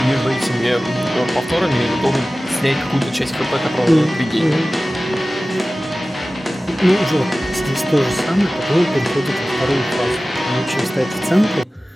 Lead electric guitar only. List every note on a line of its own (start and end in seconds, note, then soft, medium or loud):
0.00 0.31 D#4 medium
0.31 0.41 G4 medium
0.41 0.61 F#4 medium
0.62 0.83 F#4 medium
0.83 1.14 D#4 medium
1.14 1.57 F#4 medium
1.58 1.99 D#4 medium
2.00 2.12 D#4 medium
2.13 2.34 B3 medium
2.34 2.55 C4 medium
2.55 2.76 B3 medium
2.77 3.19 B3 medium
3.42 3.75 D#4 medium
3.75 3.84 F#4 medium
3.85 4.07 F#4 medium
4.07 4.72 G4 medium
4.72 5.13 F#4 medium
5.16 5.57 F#4 medium
5.60 6.00 D#4 medium
6.90 7.21 D#4 medium
7.22 7.33 G4 loud
7.34 7.52 F#4 loud
7.54 7.75 F#4 medium
7.75 8.06 D#4 medium
8.07 8.51 F#4 medium
8.51 8.92 D#4 medium
8.95 9.05 G4 medium
9.06 9.26 F#4 loud
9.28 9.48 G4 loud
9.48 9.69 F#4 medium
9.71 10.11 F#4 medium
10.36 10.68 D#4 medium
10.69 10.79 G4 medium
10.80 11.00 F#4 medium
11.01 11.21 F#4 medium
11.22 11.54 D#4 medium
11.55 11.63 F#4 medium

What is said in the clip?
между этими повторами должен снять какую-то часть хп, которую mm-hmm. он отрегенил. Mm-hmm. Ну вот, здесь то же самое, потом он переходит во вторую фазу. Он, в общем, стоит в центре